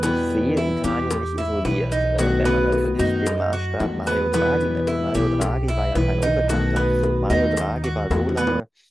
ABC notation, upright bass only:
X:1
M:4/4
L:1/8
Q:1/4=112
K:Em
V:1 name="Upright bass" clef=bass
E,,3 E,,3 B,,,2- | B,,,3 F,,3 E,,2- | E,,3 B,,,3 B,,,2- | B,,,3 ^D,,3 E,,2 |]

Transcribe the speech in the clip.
Ich sehe Italien nicht isoliert. Äh, wenn man natürlich den Maßstab Mario Draghi nimmt. Mario Draghi war ja kein Unbekannter. Mario Draghi war so lange